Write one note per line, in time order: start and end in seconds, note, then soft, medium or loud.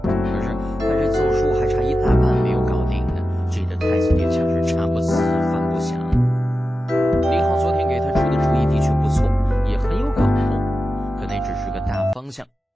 0.04 2.03 F#1 medium
0.04 2.07 F#3 medium
0.04 2.05 A3 soft
0.04 2.09 C4 medium
0.04 2.09 E4 soft
0.09 2.09 F#4 medium
0.80 1.09 E4 medium
0.80 1.09 A4 medium
0.80 1.09 C5 medium
0.80 1.09 E5 medium
1.14 2.76 F#4 medium
1.14 2.76 A4 medium
1.14 2.08 C5 medium
1.14 2.76 F#5 medium
2.05 3.05 B1 medium
2.05 4.09 G3 soft
2.05 4.10 A3 soft
2.05 4.10 B3 soft
2.05 4.11 D#4 soft
2.11 4.12 F#4 medium
3.08 4.06 F2 medium
3.81 4.12 D#4 medium
3.81 4.11 A4 medium
3.81 4.11 B4 medium
3.81 4.11 D#5 medium
4.10 6.09 E2 medium
4.18 5.81 E4 soft
4.18 5.80 G4 soft
4.18 5.80 B4 soft
4.18 5.80 E5 medium
5.08 8.13 G3 medium
5.08 8.15 B3 medium
5.13 8.16 D4 medium
5.13 8.14 E4 soft
5.18 8.15 G4 medium
6.12 7.10 B2 medium
6.88 7.17 E4 medium
6.88 7.18 G4 medium
6.88 7.17 B4 medium
6.88 7.17 E5 medium
7.13 8.10 E2 medium
7.23 8.84 G4 medium
7.23 8.84 D5 medium
7.23 8.84 E5 medium
7.23 8.84 G5 medium
8.15 9.12 D2 medium
8.15 10.15 A3 medium
8.15 10.17 C4 medium
8.15 10.17 E4 medium
8.15 10.18 F4 medium
8.15 10.18 G4 medium
9.16 10.13 F#1 medium
9.16 9.81 C5 soft
9.51 10.03 B4 soft
9.84 10.37 A4 soft
10.16 11.83 G1 medium
10.16 12.13 A3 soft
10.16 12.13 B3 soft
10.16 12.13 D4 soft
10.16 12.13 F4 soft
10.20 12.13 G4 medium
11.29 11.90 F5 medium
11.86 12.13 G2 medium
11.94 12.13 E5 medium